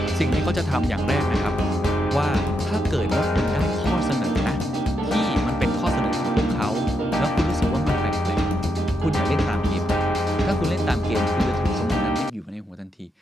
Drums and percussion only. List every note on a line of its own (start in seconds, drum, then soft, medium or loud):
0.08 closed hi-hat medium
0.20 closed hi-hat soft
0.32 kick loud
0.32 snare loud
0.32 muted conga soft
0.45 closed hi-hat soft
0.45 high conga medium
0.57 closed hi-hat medium
0.57 muted conga soft
0.57 low conga medium
0.71 closed hi-hat soft
0.84 kick loud
0.84 closed hi-hat medium
0.98 closed hi-hat soft
1.08 closed hi-hat medium
1.08 high conga medium
1.20 closed hi-hat soft
1.34 kick loud
1.34 snare loud
1.46 snare soft
1.46 low conga medium
1.58 kick medium
1.58 open hi-hat medium
1.58 muted conga soft
1.58 high conga medium
1.72 closed hi-hat soft
1.84 kick medium
1.84 closed hi-hat medium
1.84 muted conga soft
1.84 low conga medium
2.11 closed hi-hat medium
2.23 closed hi-hat soft
2.34 kick loud
2.34 snare loud
2.34 muted conga soft
2.47 high conga medium
2.59 closed hi-hat medium
2.59 muted conga soft
2.59 low conga medium
2.74 closed hi-hat soft
2.85 kick loud
2.85 closed hi-hat medium
2.85 muted conga soft
3.09 closed hi-hat medium
3.09 high conga medium
3.22 closed hi-hat medium
3.36 kick loud
3.36 snare loud
3.47 snare soft
3.47 closed hi-hat soft
3.47 low conga medium
3.59 kick loud
3.59 open hi-hat medium
3.59 high conga medium
3.73 closed hi-hat soft
3.84 kick medium
3.84 closed hi-hat medium
3.84 low conga medium
3.98 closed hi-hat soft
4.09 closed hi-hat medium
4.09 muted conga soft
4.24 closed hi-hat medium
4.35 kick loud
4.35 snare loud
4.35 muted conga soft
4.47 closed hi-hat soft
4.47 high conga medium
4.60 closed hi-hat medium
4.60 muted conga soft
4.60 low conga medium
4.74 closed hi-hat soft
4.86 kick loud
4.86 closed hi-hat medium
4.86 muted conga soft
5.11 closed hi-hat medium
5.11 muted conga soft
5.11 high conga medium
5.23 closed hi-hat soft
5.36 kick loud
5.36 snare loud
5.36 muted conga soft
5.48 closed hi-hat soft
5.48 low conga medium
5.61 kick medium
5.61 open hi-hat medium
5.61 muted conga soft
5.61 high conga medium
5.74 closed hi-hat soft
5.86 kick medium
5.86 closed hi-hat medium
5.86 low conga medium
6.13 closed hi-hat medium
6.24 closed hi-hat medium
6.37 kick loud
6.37 snare loud
6.49 closed hi-hat soft
6.49 high conga medium
6.62 open hi-hat medium
6.62 muted conga soft
6.62 low conga medium
6.75 closed hi-hat soft
6.87 kick loud
6.87 closed hi-hat medium
6.87 muted conga soft
7.12 closed hi-hat medium
7.12 high conga medium
7.24 closed hi-hat medium
7.37 kick loud
7.37 snare loud
7.37 muted conga soft
7.50 snare soft
7.50 low conga medium
7.62 kick loud
7.62 closed hi-hat medium
7.62 muted conga soft
7.62 high conga medium
7.75 closed hi-hat soft
7.86 kick medium
7.86 closed hi-hat medium
7.86 low conga medium
7.98 closed hi-hat soft
8.13 closed hi-hat medium
8.13 muted conga soft
8.25 closed hi-hat soft
8.37 kick loud
8.37 snare medium
8.37 muted conga soft
8.51 high conga medium
8.63 closed hi-hat medium
8.63 muted conga soft
8.63 low conga medium
8.75 closed hi-hat soft
8.88 kick loud
8.88 closed hi-hat medium
8.88 muted conga soft
9.13 closed hi-hat medium
9.13 high conga medium
9.25 closed hi-hat medium
9.39 kick loud
9.39 snare loud
9.53 low conga medium
9.64 kick loud
9.64 open hi-hat medium
9.64 high conga medium
9.77 closed hi-hat soft
9.89 kick medium
9.89 closed hi-hat medium
9.89 muted conga soft
9.89 low conga medium
10.00 closed hi-hat soft
10.15 closed hi-hat medium
10.15 muted conga soft
10.27 closed hi-hat soft
10.39 kick loud
10.39 snare medium
10.51 closed hi-hat soft
10.51 high conga medium
10.64 closed hi-hat medium
10.64 muted conga soft
10.64 low conga medium
10.77 closed hi-hat medium
10.90 kick loud
10.90 closed hi-hat medium
10.90 muted conga soft
11.04 closed hi-hat soft
11.15 closed hi-hat medium
11.15 muted conga soft
11.15 high conga medium
11.27 closed hi-hat medium
11.40 kick loud
11.40 snare loud
11.40 muted conga soft
11.53 snare soft
11.53 low conga medium
11.65 kick medium
11.65 open hi-hat medium
11.65 high conga medium
11.77 closed hi-hat medium
11.90 kick medium
11.90 closed hi-hat medium
11.90 low conga medium
12.16 closed hi-hat medium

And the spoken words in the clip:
สิ่งที่เขาจะทำอย่างแรกนะครับว่าถ้าเกิดว่าคุณได้ข้อเสนอนะที่มันเป็นข้อเสนอของพวกเขาแล้วคุณรู้สึกว่ามันแปลกๆคุณอย่าเล่นตามเกมเขาถ้าคุณเล่นตามเกม คุณจะถูกสมองนั้นยึดอยู่ในหัวทันที